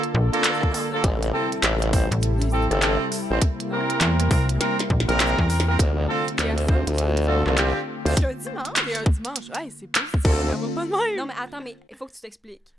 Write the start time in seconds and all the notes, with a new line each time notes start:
Already playing: D3 A#3 F4 A4
0.03 closed hi-hat
0.15 A#1
0.33 A#3 D4 F4 A4, closed hi-hat
0.44 clap, closed hi-hat
0.63 kick
0.74 A#3 D4 F4 A4, open hi-hat
0.93 A#3 D4 F4 A4
1.04 A1 C3 G3 E4, kick, closed hi-hat
1.23 closed hi-hat
1.33 C4 E4 G4 A4
1.52 closed hi-hat
1.63 A1, clap, closed hi-hat
1.82 closed hi-hat
1.93 C4 E4 G4 C5, kick, open hi-hat
2.11 A1, closed hi-hat
2.23 closed hi-hat
2.42 closed hi-hat
2.53 C4 E4 G4 A4
2.71 G1 C4 E4 G4 A4, cross-stick, closed hi-hat
2.82 C4 E4 G4 A4, clap, closed hi-hat
3.12 open hi-hat
3.30 A1 C4 E4 G4 C5
3.41 C3 A#3, kick, closed hi-hat
3.60 closed hi-hat
3.72 C4 E4 G4 A#4
3.81 cross-stick
3.90 closed hi-hat
4.01 E2, clap, closed hi-hat
4.20 cross-stick, closed hi-hat
4.31 C2 C4 E4 G4 A#4, kick, open hi-hat
4.49 closed hi-hat
4.61 C4 E4 G4 A#4, snare, closed hi-hat
4.79 snare, closed hi-hat
4.90 A#1, kick
5.00 snare
5.09 A#1 C4 E4 G4 A#4, closed hi-hat
5.20 snare, clap, closed hi-hat
5.38 E2, kick
5.50 C4 E4 G4 A#4, open hi-hat
5.60 snare
5.68 C4 E4 G4 A#4
5.79 D2 D3 A3 C4 F4, kick, closed hi-hat
6.08 C4 D4 F4 A4
6.28 closed hi-hat
6.39 D2, clap, closed hi-hat
6.58 closed hi-hat
6.68 C4 D4 F4 C5, kick
6.87 D2, closed hi-hat
6.98 closed hi-hat
7.17 closed hi-hat
7.28 C4 D4 F4 A4
7.46 C2 C4 D4 F4 A4, cross-stick, clap
7.57 C4 D4 F4 G4, clap, closed hi-hat
8.05 D2 C4 D4 F4 C5, closed hi-hat
8.17 A#3, kick, closed hi-hat
8.47 cross-stick
8.65 closed hi-hat
8.76 clap, closed hi-hat
8.95 cross-stick, closed hi-hat
9.06 kick
9.25 closed hi-hat
9.36 closed hi-hat
9.55 closed hi-hat
9.95 clap, closed hi-hat
10.14 kick
10.24 D2 D3 A3 C4 D4 F4 A4, kick, crash